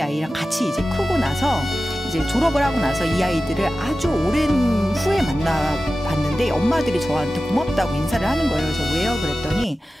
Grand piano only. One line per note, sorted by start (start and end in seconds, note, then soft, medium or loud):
0.00 0.74 A2 soft
0.00 0.76 E3 soft
0.00 0.30 E4 soft
0.31 0.77 E4 soft
0.78 4.45 F#3 medium
1.25 2.16 C#4 soft
1.71 2.62 A4 medium
2.17 3.99 C#4 medium
2.64 3.55 A4 medium
3.11 4.45 C#3 medium
3.57 4.46 A4 medium
4.03 4.47 E4 medium
4.49 8.09 F#3 medium
4.94 5.85 D4 soft
5.41 6.30 F#4 medium
5.87 6.76 D4 medium
6.32 7.21 F#4 medium
6.78 7.66 D4 medium
7.23 8.10 F#4 medium
7.68 8.12 D4 medium
8.13 9.64 E3 medium
8.59 9.64 B3 soft
9.05 9.64 F#4 medium
9.49 9.64 B4 medium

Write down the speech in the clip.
아이랑 같이 이제 크고 나서 이제 졸업을 하고 나서 이 아이들을 아주 오래 오랜 후에 만나 봤는데 엄마들이 저한테 고맙다고 인사를 하는 거예요. 그래서 왜요? 그랬더니